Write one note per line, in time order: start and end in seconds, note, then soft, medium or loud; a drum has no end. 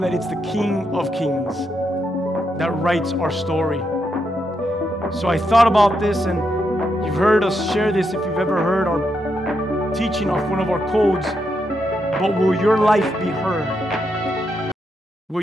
0.00 1.00 A2 medium
0.00 1.00 E3 medium
0.00 4.55 C#4 medium
0.00 0.06 C#4 medium
0.00 0.94 F#4 loud
0.00 4.55 A4 medium
0.00 0.20 E5 medium
0.00 1.00 E5 medium
0.14 0.21 A4 medium
0.25 0.44 G5 medium
0.36 0.41 E5 medium
0.48 0.52 C#5 medium
0.48 0.66 F#5 medium
0.48 clap soft
0.59 0.66 A4 loud
0.59 clap loud
0.70 0.73 C#4 medium
0.70 0.98 E5 medium
0.81 0.88 A5 medium
0.92 0.97 C#4 medium
1.03 4.55 F#2 medium
1.03 4.55 F#3 medium
1.03 1.06 C#4 medium
1.03 1.61 C#5 medium
1.03 4.55 C#5 medium
1.03 1.40 F#5 loud
1.25 1.30 A4 medium
1.37 1.44 C#4 loud
1.48 1.52 C#5 medium
1.48 1.66 F#5 medium
1.48 clap loud
1.59 1.63 C#4 medium
1.70 1.75 A4 medium
1.70 2.50 C#5 medium
1.70 1.98 F#5 medium
1.81 1.88 C#4 medium
1.92 1.99 C#5 medium
2.03 2.22 A5 medium
2.14 2.19 C#4 loud
2.25 2.28 A4 medium
2.25 2.44 B5 medium
2.37 2.41 C#4 loud
2.37 clap loud
2.48 2.52 C#5 loud
2.48 2.76 F#5 medium
2.59 2.63 C#4 medium
2.59 4.50 B4 loud
2.70 2.77 A4 medium
2.81 2.84 C#4 medium
2.81 3.18 E5 loud
3.03 3.08 C#5 loud
3.14 3.17 C#4 medium
3.25 3.32 A4 medium
3.25 3.44 E5 medium
3.25 clap loud
3.37 3.39 C#4 medium
3.48 3.52 C#5 medium
3.48 3.76 E5 medium
3.59 3.62 C#4 medium
3.70 3.77 A4 medium
3.81 4.00 G5 medium
3.92 3.97 C#4 loud
4.03 4.08 C#5 medium
4.03 4.22 A5 medium
4.03 clap soft
4.14 4.21 C#4 loud
4.14 clap loud
4.25 4.28 A4 medium
4.25 4.53 E5 medium
4.36 4.41 C#4 medium
4.48 4.52 C#5 medium
4.59 8.11 E2 medium
4.59 8.11 E3 medium
4.59 8.11 G3 medium
4.59 4.62 B3 medium
4.59 5.17 B4 loud
4.59 4.96 D5 loud
4.59 8.11 D5 medium
4.59 11.66 F#5 medium
4.81 4.86 E4 loud
4.92 4.99 B3 loud
5.03 5.08 G4 medium
5.03 5.22 D5 medium
5.03 clap loud
5.14 5.19 B3 medium
5.25 5.30 E4 medium
5.25 6.05 G4 medium
5.25 5.53 D5 medium
5.36 5.44 B3 medium
5.47 5.55 G4 medium
5.59 5.77 F#5 medium
5.70 5.75 B3 loud
5.81 5.84 E4 medium
5.81 6.00 G5 medium
5.92 5.97 B3 loud
5.92 clap loud
6.03 6.08 G4 loud
6.03 6.31 D5 medium
6.14 6.19 B3 medium
6.14 8.05 F#4 loud
6.25 6.32 E4 medium
6.36 6.39 B3 medium
6.36 6.74 B4 medium
6.59 6.63 G4 loud
6.70 6.73 B3 medium
6.81 6.88 E4 medium
6.81 7.00 B4 medium
6.81 clap loud
6.92 6.95 B3 medium
7.03 7.08 G4 medium
7.03 7.31 B4 medium
7.14 7.17 B3 medium
7.25 7.32 E4 medium
7.37 7.55 D5 medium
7.48 7.55 G4 medium
7.59 7.66 E4 medium
7.59 7.77 F#5 medium
7.59 clap soft
7.70 7.74 B3 medium
7.70 clap loud
7.81 7.86 B3 medium
7.81 8.09 F#5 medium
7.92 7.97 G4 medium
8.03 8.08 G4 medium
8.14 11.66 D2 medium
8.14 11.66 D3 medium
8.14 11.66 A3 medium
8.14 8.17 D4 medium
8.14 14.72 A4 medium
8.14 8.72 A4 medium
8.14 8.52 D5 medium
8.36 8.41 A4 loud
8.47 8.55 D4 loud
8.59 8.63 D5 medium
8.59 8.77 D5 medium
8.59 clap loud
8.70 8.74 D4 medium
8.81 8.86 A4 medium
8.81 9.61 A4 medium
8.81 9.09 D5 medium
8.92 8.99 D4 medium
9.03 9.10 D5 medium
9.14 9.33 F#5 medium
9.25 9.30 D4 loud
9.36 9.39 A4 medium
9.36 9.55 G5 medium
9.48 9.52 D4 loud
9.48 clap loud
9.59 9.63 D5 medium
9.59 9.87 D5 medium
9.70 9.74 D4 medium
9.70 11.61 F#4 medium
9.81 9.88 A4 medium
9.92 9.95 D4 medium
9.92 10.29 D5 medium
10.14 10.19 D5 loud
10.25 10.28 D4 medium
10.36 10.44 A4 medium
10.36 10.55 D5 medium
10.36 clap loud
10.48 10.50 D4 medium
10.59 10.63 D5 medium
10.59 10.87 D5 medium
10.70 10.73 D4 medium
10.81 10.88 A4 medium
10.92 11.11 F#5 medium
11.03 11.08 D4 loud
11.14 11.19 D5 medium
11.14 11.33 G5 medium
11.14 clap soft
11.25 11.32 D4 loud
11.25 clap loud
11.36 11.39 A4 medium
11.36 11.64 D5 medium
11.48 11.52 D4 medium
11.59 11.63 D5 medium
11.70 14.72 A2 medium
11.70 14.72 E3 medium
11.70 14.72 C#4 medium
11.70 11.73 C#4 medium
11.70 12.28 C#5 loud
11.70 14.72 E5 medium
11.70 12.07 E5 loud
11.92 11.97 A4 loud
12.03 12.10 C#4 medium
12.14 12.19 C#5 medium
12.14 12.33 E5 medium
12.14 clap loud
12.25 12.30 C#4 medium
12.37 13.17 A4 medium
12.37 12.41 A4 medium
12.37 12.64 E5 medium
12.48 12.55 C#4 medium
12.59 12.66 C#5 medium
12.70 12.88 G5 medium
12.81 12.86 C#4 loud
12.92 12.95 A4 medium
12.92 13.11 A5 medium
13.03 13.08 C#4 loud
13.03 clap loud
13.14 13.19 C#5 medium
13.14 13.42 E5 medium
13.25 13.30 C#4 medium
13.25 14.72 F#4 loud
13.37 13.44 A4 medium
13.48 13.50 C#4 medium
13.48 13.85 E5 loud
13.70 13.75 C#5 loud
13.81 13.84 C#4 medium
13.92 13.99 A4 loud
13.92 14.11 E5 medium
13.92 clap loud
14.03 14.06 C#4 medium
14.14 14.19 C#5 medium
14.14 14.42 E5 medium
14.25 14.28 C#4 medium
14.36 14.44 A4 medium
14.48 14.66 G5 medium
14.59 14.63 E5 medium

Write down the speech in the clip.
that it's the King of Kings that writes our story. So I thought about this, and you've heard us share this if you've ever heard our teaching of one of our codes. But will your life be heard? Will